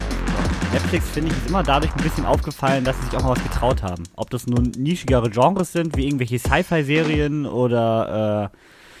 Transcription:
0.02 tambourine
0.11 detuned saw bass F1, snare, open hi-hat, tambourine
0.28 snare, closed hi-hat
0.36 snare, closed hi-hat, tambourine
0.45 kick, closed hi-hat, tambourine
0.51 snare, closed hi-hat
0.62 detuned saw bass F2, snare, closed hi-hat
0.71 snare, tambourine
0.79 open hi-hat, tambourine
0.85 snare
0.96 detuned saw bass F1, kick, closed hi-hat
1.05 tambourine
1.14 closed hi-hat, tambourine
1.22 closed hi-hat
1.31 snare, closed hi-hat
1.48 detuned saw bass G#1, closed hi-hat, tambourine
1.65 closed hi-hat
1.74 closed hi-hat, tambourine
1.82 detuned saw bass F1, kick, closed hi-hat, tambourine
1.91 closed hi-hat
1.99 snare, closed hi-hat
2.08 tambourine
2.16 closed hi-hat, tambourine
2.34 kick, closed hi-hat
2.42 tambourine
2.51 closed hi-hat, tambourine
2.59 closed hi-hat
2.68 snare, closed hi-hat
2.85 detuned saw bass F1, closed hi-hat, tambourine
3.02 closed hi-hat
3.11 closed hi-hat, tambourine
3.19 kick, closed hi-hat, tambourine
3.28 closed hi-hat
3.36 detuned saw bass F1, snare, closed hi-hat
3.45 tambourine
3.54 closed hi-hat, tambourine
3.71 kick, closed hi-hat
3.88 closed hi-hat
3.96 closed hi-hat
4.05 closed hi-hat
4.22 closed hi-hat
4.39 closed hi-hat
4.48 closed hi-hat
4.56 kick, closed hi-hat
4.65 closed hi-hat
4.74 closed hi-hat
4.91 closed hi-hat
5.08 kick, closed hi-hat
5.25 closed hi-hat
5.34 closed hi-hat
5.42 closed hi-hat
5.59 closed hi-hat
5.76 closed hi-hat
5.85 closed hi-hat
5.94 kick, closed hi-hat
6.02 closed hi-hat
6.11 closed hi-hat
6.28 closed hi-hat
6.45 kick, crash
6.96 snare
7.05 snare
7.13 kick

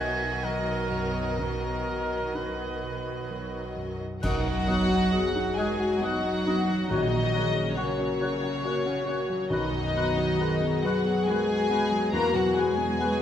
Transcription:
Already playing: grand piano B1 F#3 D#4, double bass section B1, cello section B2, viola section D#3 F#3, violin section F#4 D#5 E5
0.00 grand piano F#4, cor anglais G#5
0.43 grand piano F#3, cor anglais A#4, violin section D#5
0.90 grand piano F#2, violin section C#5
1.38 grand piano B1, cor anglais A#4, violin section D#5
1.86 grand piano F#3
2.34 grand piano D#4, cor anglais B4
2.82 grand piano F#4
3.30 grand piano F#3
3.76 grand piano F#2
4.22 grand piano B1, double bass section B1, viola section D#3 F#4, cello section F#3, french horn section D#4, violin section F#4 F#5, clarinet F#4, cor anglais D#5, flute section F#6, concert bass drum, crash
4.45 grand piano F#2, viola section F#3
4.67 grand piano F#3, viola section B3, clarinet F#4, cor anglais D#5, flute section F#6
4.90 viola section D#4, grand piano D#4
5.12 viola section B3, grand piano F#4, clarinet F#4, french horn section G#4, cor anglais D#5, flute section F#6
5.34 viola section F#3, grand piano D#4
5.56 viola section D#3, cello section G#3, french horn section F#4, clarinet F#4, violin section G#4 G#5, grand piano D#5, cor anglais D#5, flute section F#6
5.79 viola section F#3, grand piano F#4
6.01 cello section F#3, viola section B3, french horn section D#4, violin section F#4 F#5, clarinet F#4, grand piano D#5, cor anglais D#5, flute section F#6
6.24 viola section D#4, grand piano F#4
6.46 viola section B3, grand piano D#4, clarinet F#4, cor anglais D#5, flute section F#6
6.67 viola section F#3, grand piano F#3
6.88 double bass section A#1, grand piano A#1, viola section C#3, cello section D#3, violin section D#4 D#5, french horn section F#4, clarinet F#4, cor anglais C#5, flute section F#6
7.12 grand piano A#2, viola section F#3
7.32 grand piano F#3, viola section A#3, clarinet F#4, french horn section G#4, cor anglais C#5, flute section F#6
7.54 grand piano C#4, viola section C#4
7.76 cello section C#3, viola section A#3, violin section C#4 C#5, clarinet F#4, grand piano F#4, french horn section A#4, cor anglais C#5, flute section F#6
7.98 viola section F#3, grand piano C#4
8.20 viola section C#3, clarinet F#4, grand piano C#5, cor anglais C#5, flute section F#6
8.43 viola section F#3, grand piano F#4
8.64 viola section A#3, clarinet F#4, french horn section F#4, grand piano C#5, cor anglais C#5, flute section F#6
8.86 viola section C#4, grand piano F#4
9.06 viola section A#3, grand piano C#4, clarinet F#4, cor anglais C#5, flute section F#6
9.29 grand piano F#3, viola section F#3
9.50 grand piano B1, double bass section B1, cello section D#3, viola section D#3 F#4, violin section D#4 D#5, french horn section D#4, clarinet F#4, cor anglais B4, flute section F#6
9.72 grand piano F#2, viola section F#3
9.94 grand piano F#3, viola section B3, clarinet F#4, french horn section F#4, cor anglais B4, flute section F#6
10.16 viola section F#3, grand piano B3
10.38 viola section D#3, grand piano F#4, clarinet F#4, french horn section G#4, cor anglais B4, flute section F#6
10.60 viola section F#3, grand piano B3
10.83 cello section F#3, viola section B3, clarinet F#4, violin section F#4 F#5, grand piano B4, cor anglais B4, flute section F#6
11.06 viola section F#3, grand piano F#4
11.26 viola section D#3, cello section G#3, clarinet F#4, violin section G#4 G#5, grand piano B4, cor anglais B4, flute section F#6
11.48 viola section F#3, grand piano F#4
11.69 grand piano B3, viola section B3, clarinet F#4, cor anglais B4, flute section F#6
11.91 grand piano F#3, viola section F#3
12.13 grand piano E2, double bass section E2, viola section E3, cello section A#3, french horn section F#4, clarinet F#4, violin section A#4 A#5, cor anglais B4, flute section F#6
12.34 grand piano B2, cello section F#3, viola section F#3, violin section F#4 F#5
12.55 grand piano F#3, cello section G#3, viola section G#3, violin section G#4 G#5, cor anglais B4, flute section F#6
12.60 clarinet F#4
12.77 grand piano B3, viola section B3
12.99 viola section G#3, grand piano F#4, cor anglais B4, french horn section B4, flute section F#6
13.03 clarinet F#4

